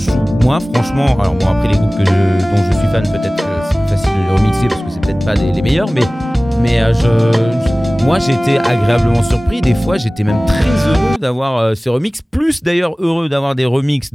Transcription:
0.00 0.11 F#3 medium
0.00 0.08 A3 medium
0.00 0.10 C4 medium
0.07 0.48 G1 medium
0.07 1.10 F3 loud
0.07 1.10 A3 loud
0.07 1.10 A#3 medium
0.07 1.11 D4 loud
0.07 kick loud
0.07 closed hi-hat medium
0.27 closed hi-hat soft
0.41 kick medium
0.41 closed hi-hat medium
0.60 closed hi-hat soft
0.74 1.11 C4 medium
0.74 cross-stick medium
0.74 closed hi-hat medium
0.93 muted fingered electric bass stroke soft
1.07 1.33 C2 medium
1.07 1.44 A#3 medium
1.07 kick medium
1.07 closed hi-hat medium
1.24 closed hi-hat medium
1.40 1.66 A#1 loud
1.40 1.77 D4 medium
1.40 closed hi-hat medium
1.72 1.87 A1 medium
1.72 2.50 F3 medium
1.72 2.50 A3 medium
1.72 2.51 A#3 medium
1.72 2.51 D4 medium
1.72 2.07 E4 medium
1.72 kick medium
1.72 closed hi-hat medium
1.92 closed hi-hat soft
2.05 2.38 F4 medium
2.05 cross-stick loud
2.05 closed hi-hat medium
2.39 2.77 F4 medium
2.39 closed hi-hat medium
2.57 closed hi-hat medium
2.71 3.12 G1 medium
2.71 3.74 E3 medium
2.71 3.74 G3 medium
2.71 3.74 A#3 medium
2.71 3.75 D4 loud
2.71 kick medium
2.71 closed hi-hat medium
2.75 2.99 E4 loud
3.00 3.09 D#4 medium
3.04 3.43 E4 medium
3.04 closed hi-hat medium
3.23 closed hi-hat soft
3.38 3.73 D4 medium
3.38 cross-stick loud
3.38 closed hi-hat medium
3.57 muted fingered electric bass stroke soft
3.71 3.97 G1 medium
3.71 4.03 E4 medium
3.71 kick medium
3.71 closed hi-hat medium
3.88 closed hi-hat medium
4.04 5.00 G4 loud
4.04 kick medium
4.04 closed hi-hat medium
4.36 4.63 A#1 medium
4.36 4.89 E3 medium
4.36 4.89 G3 medium
4.36 4.90 A#3 medium
4.36 4.90 D4 medium
4.36 kick medium
4.36 closed hi-hat medium
4.56 closed hi-hat soft
4.70 cross-stick loud
4.70 closed hi-hat medium
5.03 5.29 F#1 medium
5.03 5.29 E3 medium
5.03 5.29 G3 medium
5.03 5.29 A#3 medium
5.03 5.30 D4 loud
5.03 kick medium
5.03 closed hi-hat medium
5.21 closed hi-hat medium
5.35 5.75 G1 medium
5.35 6.37 D#3 loud
5.35 6.38 F3 loud
5.35 6.38 A#3 medium
5.35 6.39 C4 loud
5.35 kick loud
5.35 closed hi-hat medium
5.54 closed hi-hat soft
5.69 kick medium
5.69 closed hi-hat medium
5.87 cross-stick soft
5.87 closed hi-hat soft
5.97 6.05 D4 medium
6.01 6.37 C4 medium
6.01 cross-stick loud
6.01 closed hi-hat medium
6.20 muted fingered electric bass stroke soft
6.20 closed hi-hat soft
6.35 6.60 C2 loud
6.35 7.03 A#3 medium
6.35 kick medium
6.35 closed hi-hat medium
6.51 closed hi-hat soft
6.67 7.01 A#1 medium
6.67 closed hi-hat medium
6.99 7.14 G#1 medium
6.99 7.66 C3 medium
6.99 7.64 F3 medium
6.99 7.66 A#3 medium
6.99 7.66 C4 medium
6.99 7.36 D4 medium
6.99 kick medium
6.99 closed hi-hat medium
7.19 closed hi-hat soft
7.33 8.03 E4 medium
7.33 cross-stick loud
7.33 closed hi-hat medium
7.52 closed hi-hat soft
7.65 8.17 G1 medium
7.65 8.72 F3 medium
7.65 8.72 G3 medium
7.65 8.72 A3 medium
7.65 8.73 C4 medium
7.65 kick loud
7.65 closed hi-hat medium
7.84 closed hi-hat medium
7.99 9.97 F4 loud
7.99 closed hi-hat medium
8.32 closed hi-hat medium
8.50 cross-stick soft
8.50 closed hi-hat soft
8.64 cross-stick loud
8.64 closed hi-hat medium
8.83 muted fingered electric bass stroke soft
8.98 9.23 G1 medium
8.98 closed hi-hat medium
9.15 cross-stick soft
9.15 closed hi-hat soft
9.30 kick medium
9.30 closed hi-hat medium
9.63 9.89 A1 medium
9.63 9.96 F3 medium
9.63 9.96 G3 medium
9.63 9.96 A3 medium
9.63 9.97 C4 medium
9.63 9.94 F5 medium
9.63 kick medium
9.63 closed hi-hat medium
9.82 closed hi-hat soft
9.96 10.27 F#5 medium
10.27 10.54 D2 medium
10.27 10.54 E3 medium
10.27 10.55 F#3 medium
10.27 10.55 A3 medium
10.27 10.55 C4 medium
10.27 10.65 E4 medium
10.27 10.59 A#5 medium
10.60 11.13 G1 loud
10.60 11.16 E3 medium
10.60 11.16 A3 medium
10.60 11.16 A#3 medium
10.60 11.16 D4 medium
10.60 10.97 D4 loud
10.60 kick loud
10.60 crash loud
10.80 closed hi-hat medium
10.94 11.16 G4 loud
10.94 kick loud
10.94 closed hi-hat medium
11.13 snare soft
11.13 closed hi-hat soft

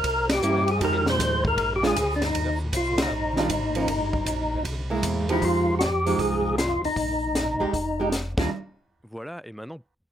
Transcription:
0.00 0.41 C2 medium
0.00 0.28 A#4 medium
0.00 kick soft
0.00 ride medium
0.29 0.71 G4 medium
0.29 snare medium
0.29 ride medium
0.42 0.80 G2 medium
0.42 0.65 A#3 soft
0.42 0.66 C#4 medium
0.42 0.66 E4 medium
0.42 hi-hat pedal medium
0.68 0.82 G#4 medium
0.68 ride soft
0.81 1.18 F2 medium
0.81 1.40 F3 medium
0.81 1.40 G#3 medium
0.81 1.40 D#4 medium
0.81 1.40 G4 medium
0.81 1.06 A#4 medium
0.81 kick soft
0.81 ride medium
1.06 1.44 C5 loud
1.06 snare medium
1.19 1.56 D#2 medium
1.19 kick soft
1.19 snare soft
1.19 hi-hat pedal medium
1.19 ride medium
1.45 1.73 A#4 loud
1.45 kick soft
1.57 1.95 A#1 medium
1.57 kick soft
1.57 ride medium
1.76 1.84 G4 medium
1.83 1.95 G#3 medium
1.83 1.95 D4 medium
1.83 1.95 F4 medium
1.83 2.15 G#4 medium
1.83 snare medium
1.96 2.33 D2 medium
1.96 kick soft
1.96 hi-hat pedal soft
1.96 ride medium
2.16 2.23 D4 medium
2.22 2.59 D#4 medium
2.22 snare soft
2.22 ride soft
2.34 2.72 D#2 medium
2.34 kick soft
2.34 ride medium
2.72 3.10 C2 medium
2.72 3.01 F4 medium
2.72 kick soft
2.72 hi-hat pedal medium
2.72 ride medium
2.98 snare medium
2.98 ride medium
3.02 4.63 D#4 medium
3.11 3.48 A#1 medium
3.36 3.49 D#3 medium
3.36 3.49 G3 medium
3.36 3.49 D4 medium
3.36 3.49 F4 medium
3.36 snare soft
3.49 3.87 G#1 medium
3.49 kick soft
3.49 hi-hat pedal soft
3.49 ride medium
3.75 3.87 F3 medium
3.75 3.88 A#3 medium
3.75 3.88 C#4 medium
3.75 ride soft
3.88 4.25 G1 medium
3.88 kick soft
3.88 ride medium
4.13 kick soft
4.26 4.64 A#1 medium
4.26 kick soft
4.26 hi-hat pedal soft
4.26 ride medium
4.64 5.02 C2 medium
4.64 kick soft
4.64 ride medium
4.90 5.26 G#3 medium
4.90 5.27 A#3 medium
4.90 5.27 E4 medium
5.03 5.41 E2 medium
5.03 kick soft
5.03 hi-hat pedal medium
5.03 ride medium
5.29 5.78 F3 medium
5.29 5.79 G#3 medium
5.29 5.79 D#4 medium
5.29 5.44 E4 medium
5.29 5.79 G4 medium
5.29 ride soft
5.42 6.15 F2 medium
5.42 5.75 F4 medium
5.42 kick soft
5.42 open hi-hat soft
5.79 5.82 F#4 medium
5.79 6.21 G4 medium
5.79 snare medium
5.79 closed hi-hat soft
6.06 6.55 F3 medium
6.06 6.56 G#3 medium
6.06 6.56 D#4 medium
6.06 open hi-hat soft
6.19 6.79 C2 medium
6.19 6.56 G#4 medium
6.19 kick soft
6.19 open hi-hat soft
6.58 6.82 F4 medium
6.58 snare medium
6.58 closed hi-hat soft
6.83 6.90 C2 soft
6.83 8.09 D#4 medium
6.83 open hi-hat soft
6.96 7.56 A#1 medium
6.96 kick soft
6.96 open hi-hat soft
7.35 snare medium
7.35 closed hi-hat soft
7.60 7.67 A#1 soft
7.60 7.72 G#3 medium
7.60 7.72 D#4 medium
7.60 7.73 G4 medium
7.73 8.35 F1 medium
7.73 kick soft
7.73 open hi-hat soft
8.00 8.11 G#3 medium
8.00 8.12 D#4 medium
8.00 8.12 G4 medium
8.12 snare medium
8.12 closed hi-hat medium
8.37 8.50 D#2 medium
8.37 8.50 D#3 medium
8.37 8.50 G3 medium
8.37 8.50 D4 medium
8.37 8.51 D#4 medium
8.37 8.50 F4 medium
8.37 kick medium
8.37 snare medium
8.37 crash medium

